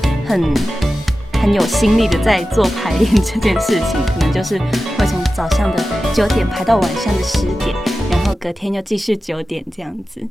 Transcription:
<<
  \new Staff \with { instrumentName = "Clean electric guitar" } { \time 4/4 \key b \minor \tempo 4 = 115 <d' a' cis''>16 r8 <d' a' d''>16 r16 <d' a' cis''>16 <d' a' d''>16 r8. <d' a' cis''>16 <d' a' cis''>16 r16 <d' a' cis''>16 <d' a' cis''>16 r16 | <fis' b' cis''>16 r8 <fis' b' e''>16 r16 <fis' b' cis''>16 <fis' b' e''>16 r8. <fis' b' cis''>16 <fis' b' cis''>16 r16 <fis' b' cis''>16 <fis' b' cis''>16 r16 | <d' a' cis''>16 r8 <d' a' d''>16 r16 <d' a' cis''>16 <d' a' d''>16 r8. <d' a' cis''>16 <d' a' cis''>16 r16 <d' a' cis''>16 <d' a' cis''>16 r16 | <fis' b' cis''>16 r8 <fis' b' e''>16 r16 <fis' b' cis''>16 <fis' b' e''>16 r8. <fis' a' d''>16 <fis' a' d''>16 r8 <fis' a' d''>16 r16 | }
  \new Staff \with { instrumentName = "FM electric piano" } { \time 4/4 \key b \minor a'8. r2 r16 b'16 d''8 e''16~ | e''16 fis''8 cis''8 r8. a'8. e''8. fis''8~ | fis''8 r4 fis''8. e''16 d''16 e''16 fis''16 e''16 d''16 d''16 | fis''8 cis''8. b'16 a'16 cis''16 b'16 a'16 b'16 b'8 a'8. | }
  \new Staff \with { instrumentName = "FM electric piano" } { \time 4/4 \key b \minor <d a cis'>8 r2. r8 | <fis b cis'>8 r4 <fis b cis'>8 r2 | <d a cis'>4. r2 r8 | <fis b cis'>8 r4. <fis a d'>4. r8 | }
  \new Staff \with { instrumentName = "Analog synth bass" } { \clef bass \time 4/4 \key b \minor b,,8 r16 b,,8 r16 d,8 r8 b,,8 r16 a,,16 fis,,16 gis,,16 | a,,8 r16 a,,8 r16 b,,8 r8 a,,8 r16 fis,,16 gis,,16 a,,16 | b,,8 r16 b,,8 r16 d,8 r8 b,,8 r16 a,,16 fis,,16 gis,,16 | a,,8 r16 a,,8 r16 b,,8 e,,8 e,,8 r16 fis,,16 e,,16 fis,,16 | }
  \new DrumStaff \with { instrumentName = "Drums" } \drummode { \time 4/4 <hh bd>8 hh8 <hh sn>8 <hho bd>8 <hh bd>8 <hh bd>8 <hh sn>8 hho8 | <hh bd>8 hh8 <hh sn>8 hho8 <hh bd>8 hh8 <hh sn>8 hho16 bd16 | <hh bd>8 hh8 <hh sn>8 <hho bd>8 <hh bd>8 <hh bd>8 <hh sn>8 hho8 | <hh bd>8 hh8 <hh sn>8 hho8 <hh bd>8 hh8 <hh sn>8 <hho bd>16 bd16 | }
>>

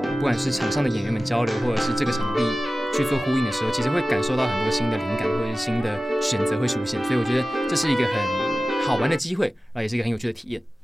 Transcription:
<<
  \new Staff \with { instrumentName = "Glockenspiel" } { \time 4/4 \key d \major \tempo 4 = 104 r2. <g'' e'''>8 d'''16 c'''16~ | c'''16 r2. r8. | r1 | r1 | }
  \new Staff \with { instrumentName = "Trumpet" } { \time 4/4 \key d \major r1 | d''8 b'8 cis''8 d''8 b'8 a'4 a'8~ | a'8 e'4 fis'8 a'4. r8 | g'8 g'4 b'8 c''4 b'8 a'8 | }
  \new Staff \with { instrumentName = "Ukulele" } { \time 4/4 \key d \major <d' e' g' c''>8 <d' e' g' c''>16 <d' e' c''>16 <d' e' g' c''>8. <d' e' c''>8 <d' e' c''>16 <d' e' g' c''>16 <d' e' c''>16 <d' e' g' c''>8 <d' e' g' c''>16 <d' e' c''>16 | <d' fis' a' d''>8. <d' fis' d''>16 <d' fis' a' d''>16 <d' fis' d''>8 <d' fis' d''>8 <d' fis' d''>16 <d' fis' a' d''>16 <d' fis' d''>16 <d' fis' a' d''>8 <d' fis' a' d''>16 <d' fis' d''>16 | <d' fis' a' d''>8. <d' fis' d''>16 <d' fis' a' d''>16 <d' fis' d''>8 <d' fis' d''>8 <d' fis' d''>16 <d' fis' a' d''>16 <d' fis' d''>16 <d' fis' a' d''>8 <d' e' g' c''>16 <d' e' c''>16 | <d' e' g' c''>8. <d' e' c''>16 <d' e' g' c''>16 <d' e' c''>4 <d' e' c''>16 <d' e' g' c''>16 <d' e' c''>16 <d' e' g' c''>8 <d' e' g' c''>16 <d' e' c''>16 | }
  \new Staff \with { instrumentName = "Upright bass" } { \clef bass \time 4/4 \key d \major c,8. b,,8. c,2 a,,8 | r1 | r1 | r1 | }
  \new DrumStaff \with { instrumentName = "Drums" } \drummode { \time 4/4 bd8 tamb8 <hc bd>8 tamb8 bd8 <hc tamb>8 <hc bd>8 tamb8 | r4 r4 r4 r4 | r4 r4 r4 r4 | r4 r4 r4 r4 | }
>>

